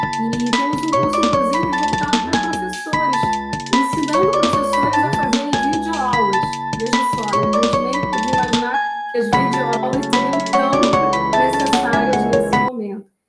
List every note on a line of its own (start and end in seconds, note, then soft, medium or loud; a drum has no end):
0.00 0.32 F#1 loud
0.00 0.49 A5 medium
0.00 0.50 A6 medium
0.00 kick medium
0.13 closed hi-hat medium
0.33 0.52 F#1 loud
0.33 kick medium
0.33 closed hi-hat medium
0.40 closed hi-hat medium
0.46 closed hi-hat soft
0.53 0.91 B5 medium
0.53 0.91 B6 medium
0.53 snare loud
0.53 closed hi-hat medium
0.73 0.95 F#1 loud
0.73 kick medium
0.73 closed hi-hat soft
0.78 closed hi-hat medium
0.83 closed hi-hat medium
0.88 closed hi-hat medium
0.93 1.03 C#3 loud
0.93 1.10 C#5 medium
0.93 1.10 C#6 medium
0.93 closed hi-hat medium
1.03 1.32 C#2 loud
1.03 kick medium
1.13 1.31 D5 medium
1.13 1.30 D6 medium
1.13 closed hi-hat medium
1.23 snare loud
1.33 1.62 B1 loud
1.33 1.50 C#5 medium
1.33 1.50 C#6 medium
1.33 kick loud
1.33 closed hi-hat medium
1.53 1.70 B5 medium
1.53 1.71 B6 medium
1.53 closed hi-hat medium
1.63 1.85 B1 loud
1.63 kick loud
1.73 1.90 A5 medium
1.73 1.90 A6 medium
1.73 closed hi-hat soft
1.78 closed hi-hat medium
1.83 1.93 D2 medium
1.83 closed hi-hat medium
1.88 closed hi-hat medium
1.93 2.25 B1 loud
1.93 2.31 A5 medium
1.93 2.31 A6 medium
1.93 kick loud
1.93 closed hi-hat medium
1.98 closed hi-hat medium
2.03 kick loud
2.03 closed hi-hat medium
2.08 closed hi-hat soft
2.13 snare loud
2.13 closed hi-hat medium
2.23 2.33 F#2 loud
2.33 2.52 B1 loud
2.33 2.90 G#5 medium
2.33 2.90 G#6 medium
2.33 kick medium
2.33 snare loud
2.33 closed hi-hat medium
2.43 closed hi-hat medium
2.53 2.72 B1 loud
2.53 closed hi-hat medium
2.73 open hi-hat medium
2.93 3.22 F#1 loud
2.93 3.10 B5 loud
2.93 3.10 B6 medium
2.93 kick loud
2.93 closed hi-hat medium
3.13 3.70 A5 medium
3.13 3.70 A6 medium
3.13 closed hi-hat medium
3.23 3.52 C#2 loud
3.23 kick medium
3.33 closed hi-hat medium
3.53 3.72 F#1 loud
3.53 kick medium
3.53 closed hi-hat medium
3.60 closed hi-hat medium
3.66 closed hi-hat soft
3.73 4.11 B5 medium
3.73 4.11 B6 medium
3.73 snare loud
3.73 closed hi-hat medium
3.93 4.15 F#1 loud
3.93 kick medium
3.93 closed hi-hat soft
3.98 closed hi-hat medium
4.03 closed hi-hat medium
4.08 closed hi-hat medium
4.13 4.23 C#2 loud
4.13 4.31 C#5 medium
4.13 4.30 C#6 medium
4.13 closed hi-hat medium
4.23 4.45 F#1 loud
4.23 kick medium
4.33 4.51 D5 medium
4.33 4.50 D6 medium
4.33 closed hi-hat medium
4.43 4.53 F#2 medium
4.43 snare loud
4.53 4.82 C#2 loud
4.53 4.70 C#5 medium
4.53 4.70 C#6 medium
4.53 kick loud
4.53 closed hi-hat medium
4.73 4.90 B5 medium
4.73 4.90 B6 medium
4.73 closed hi-hat medium
4.83 5.05 G#2 loud
4.83 kick medium
4.93 5.10 A5 medium
4.93 5.10 A6 medium
4.93 closed hi-hat medium
5.03 5.13 C#3 loud
5.13 5.32 C#2 loud
5.13 5.51 A5 medium
5.13 5.51 A6 medium
5.13 kick medium
5.13 closed hi-hat medium
5.23 kick medium
5.33 snare loud
5.33 closed hi-hat medium
5.53 5.72 C#2 loud
5.53 6.09 G#5 medium
5.53 6.10 G#6 medium
5.53 kick medium
5.53 snare loud
5.53 closed hi-hat medium
5.63 closed hi-hat medium
5.73 6.11 C#2 loud
5.73 closed hi-hat medium
5.93 open hi-hat medium
6.13 6.42 F#1 loud
6.13 6.30 B5 loud
6.13 6.30 B6 medium
6.13 kick loud
6.13 closed hi-hat medium
6.33 6.89 A5 medium
6.33 6.90 A6 medium
6.33 closed hi-hat medium
6.43 6.72 F#1 loud
6.43 kick medium
6.53 closed hi-hat medium
6.73 6.92 F#1 loud
6.73 kick loud
6.73 closed hi-hat medium
6.80 closed hi-hat medium
6.86 closed hi-hat soft
6.93 7.31 B5 medium
6.93 7.31 B6 medium
6.93 snare loud
6.93 closed hi-hat medium
7.13 7.35 F#1 loud
7.13 kick medium
7.13 closed hi-hat soft
7.18 closed hi-hat medium
7.23 closed hi-hat medium
7.28 closed hi-hat medium
7.33 7.43 C#3 loud
7.33 7.50 C#5 medium
7.33 7.50 C#6 medium
7.33 closed hi-hat medium
7.43 7.72 C#2 loud
7.43 kick medium
7.53 7.71 D5 medium
7.53 7.70 D6 medium
7.53 closed hi-hat medium
7.63 snare loud
7.73 8.02 B1 loud
7.73 7.90 C#5 medium
7.73 7.90 C#6 loud
7.73 kick loud
7.73 closed hi-hat medium
7.93 8.10 B5 medium
7.93 8.11 B6 medium
7.93 closed hi-hat medium
8.03 8.25 B1 loud
8.03 kick medium
8.13 8.30 A5 medium
8.13 8.30 A6 medium
8.13 closed hi-hat soft
8.18 closed hi-hat medium
8.23 8.33 D2 loud
8.23 closed hi-hat medium
8.28 closed hi-hat medium
8.33 8.52 B1 loud
8.33 8.71 A5 medium
8.33 8.71 A6 medium
8.33 kick loud
8.33 closed hi-hat medium
8.38 closed hi-hat medium
8.43 kick medium
8.43 closed hi-hat medium
8.48 closed hi-hat soft
8.53 kick loud
8.53 snare medium
8.74 9.30 G#5 medium
8.74 9.30 G#6 medium
9.33 9.71 F#1 loud
9.33 9.62 C#2 loud
9.33 9.62 A2 loud
9.33 10.33 C#3 loud
9.33 9.62 F#3 loud
9.33 10.92 F#3 medium
9.33 10.92 C#4 medium
9.33 10.92 A4 medium
9.33 9.70 F#5 loud
9.33 9.50 B5 loud
9.33 9.51 B6 medium
9.33 kick loud
9.33 closed hi-hat medium
9.53 10.53 F#3 medium
9.53 10.10 A5 medium
9.53 10.10 A6 medium
9.53 closed hi-hat medium
9.73 10.51 A3 medium
9.73 10.11 E5 medium
9.73 closed hi-hat medium
9.93 10.41 F#1 loud
9.93 10.31 C#4 medium
9.93 kick loud
9.93 closed hi-hat soft
10.03 closed hi-hat medium
10.13 10.93 C#5 loud
10.13 10.32 F#5 medium
10.13 10.51 B5 medium
10.13 10.51 B6 medium
10.13 snare loud
10.13 closed hi-hat medium
10.33 10.93 C#4 medium
10.33 10.52 E5 medium
10.33 closed hi-hat medium
10.40 closed hi-hat medium
10.46 closed hi-hat medium
10.53 10.93 A3 medium
10.53 10.71 C#5 medium
10.53 10.72 F#5 medium
10.53 10.70 C#6 medium
10.53 closed hi-hat medium
10.73 10.92 F#1 loud
10.73 10.93 F#3 medium
10.73 10.92 C#5 medium
10.73 10.91 D5 medium
10.73 10.90 D6 medium
10.73 kick medium
10.73 closed hi-hat medium
10.83 snare loud
10.92 11.89 C#2 loud
10.92 11.93 C#3 medium
10.92 12.51 C#3 medium
10.92 12.52 G#3 medium
10.92 12.51 E4 medium
10.92 11.10 C#5 medium
10.92 11.31 F#5 loud
10.92 11.10 C#6 medium
10.92 kick loud
10.92 closed hi-hat medium
11.13 12.13 E3 medium
11.13 11.30 B5 medium
11.13 11.30 B6 medium
11.13 closed hi-hat medium
11.33 12.11 G#3 medium
11.33 11.71 E5 medium
11.33 11.50 A5 medium
11.33 11.50 A6 medium
11.33 closed hi-hat medium
11.53 11.92 C#4 medium
11.53 11.91 A5 medium
11.53 11.91 A6 medium
11.53 closed hi-hat soft
11.60 closed hi-hat medium
11.66 closed hi-hat medium
11.73 12.53 C#5 medium
11.73 11.92 F#5 medium
11.73 snare loud
11.73 closed hi-hat medium
11.93 12.12 C#2 loud
11.93 12.53 C#4 medium
11.93 12.12 E5 medium
11.93 12.49 G#5 medium
11.93 12.50 G#6 medium
11.93 kick medium
11.93 closed hi-hat medium
12.13 12.32 C#2 loud
12.13 12.53 G#3 medium
12.13 12.32 F#5 medium
12.13 closed hi-hat medium
12.33 12.52 C#2 loud
12.33 12.53 E3 medium
12.33 12.52 C#5 medium
12.33 kick medium
12.33 closed hi-hat medium
12.53 12.68 F#1 loud
12.53 12.68 C#2 loud
12.53 12.68 A2 loud
12.53 12.68 C#3 medium
12.53 12.68 F#3 loud
12.53 12.68 F#3 medium
12.53 12.68 C#4 medium
12.53 12.68 A4 medium
12.53 12.68 F#5 loud
12.53 12.68 B5 loud
12.53 12.68 B6 medium
12.53 kick loud
12.53 closed hi-hat medium